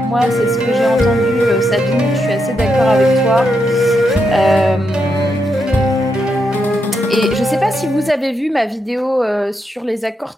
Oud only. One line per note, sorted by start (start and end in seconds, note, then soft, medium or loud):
0.21 0.62 A#3 medium
0.60 1.01 C4 medium
0.99 1.81 A#3 medium
1.78 1.91 C4 medium
1.92 1.99 D#4 medium
1.99 2.59 D4 medium
2.59 2.65 C4 medium
2.66 2.73 C4 soft
2.74 2.80 C4 medium
2.81 2.88 C4 soft
2.89 2.94 C4 soft
2.95 3.03 C4 soft
3.05 3.09 C4 soft
3.11 3.17 C4 soft
3.18 3.25 C4 medium
3.26 3.34 C4 medium
3.38 3.44 A#3 medium
3.46 3.52 A#3 medium
3.53 3.59 A#3 medium
3.60 3.66 A#3 soft
3.67 3.73 A#3 medium
3.74 3.81 A#3 soft
3.82 3.89 A#3 medium
3.91 3.97 A#3 soft
3.98 4.04 A#3 medium
4.05 4.13 A#3 soft
4.05 4.16 D4 medium
4.16 4.64 D#4 medium
4.88 4.94 D#4 medium
4.94 5.67 D4 medium
5.67 6.88 C4 medium
6.14 6.21 G3 medium
6.19 6.27 F3 medium
6.27 6.52 G3 medium
6.53 6.92 G#3 medium
6.92 7.33 A#3 medium
7.31 7.72 C4 medium
7.73 8.09 D4 medium